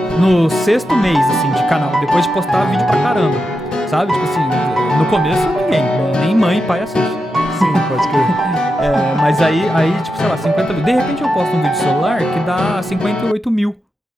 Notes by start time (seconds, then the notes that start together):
Already playing: C#5
0.09 B2 F#3 A3 D#4 F#4
0.50 B2 F#3 A3 D#4 F#4
0.89 E3 B3 D4 G4 B5
1.15 A5
1.29 E3 B3 D4 G4
1.53 B3 D4 G4 F#5
1.69 E3 B3 D4 G4
1.93 B5
2.08 E3 B3 D4 G4 A5
2.49 G#2 D3 G#5
2.53 F#3 B3 F#4 G#4
2.75 F#5
2.88 G#2 F#3 G#5
2.92 D3 B3 F#4 G#4
3.16 F#3 B3 F#4 G#4
3.32 C#3 G#3 B3 F4 G#4
3.71 C#3 G#3 B3 F4 G#4
4.09 F#2 C#3 E3 A3 C#4 B5
4.13 F#4
4.35 A5
4.50 F#2 C#3 E3 A3 C#4 F#4 F#5
4.76 E3 A3 C#4 F#4 B5
4.89 F#2 C#3 E3 A3 C#4 F#4 A5
5.14 G5
5.31 F#2 C#3 E3 A3 C#4 F#4 F#5
5.55 D5
5.71 B2 F#3 A3 D#4 F#4 D#5
5.98 C#5
6.13 B2 F#3 A3 D#4 F#4
6.39 A3 D#4 F#4
6.55 B2 F#3 A3 D#4 F#4
6.94 B2 F#3 A3 D#4 F#4
7.34 E3 B3 D4 G4 C#6
7.61 B5
7.74 E3 B3 D4 G4 G5
7.98 D4 G4 B5
8.03 B3
8.13 E3 B3 D4 G4 A5
8.39 G5
8.53 E3 B3 D4 G4 F#5
8.78 E5
8.94 A2 C#3 E3 A3 G4 G5
8.98 C#4
9.18 A5
9.38 A2 C#3 E3 A3 C#4 G4
9.62 E3 A3 C#4 G4
9.77 A2 C#3 E3 A3 C#4 G4
10.19 A2 C#3 E3 A3 C#4 G4
10.44 D5
10.57 D3 F#3 A3 C#4 F#4 E5
10.84 F#5
10.98 D3 F#3 A3 C#4 F#4 G5
11.24 A5
11.38 D3 F#3 A3 C#4 F#4
11.64 A3 C#4 F#4 G5
11.78 D3 F#3 A3 C#4 F#4 F#5
12.05 E5
12.19 F#2 C3 E3 A3 E4 F#4 C5
12.57 F#2 C3 E3 A3 E4 F#4
13.00 B2 F#3 A3 D#4 F#4
13.24 A3 D#4 F#4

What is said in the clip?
No sexto mês, assim, de canal, depois de postar ah, vídeo legal. pra caramba. Sabe? Tipo assim, no começo ninguém, nem, nem mãe e pai assiste. Sim, pode crer. é, mas aí, aí, tipo, sei lá, 50 views. De repente eu posto um vídeo celular que dá 58 mil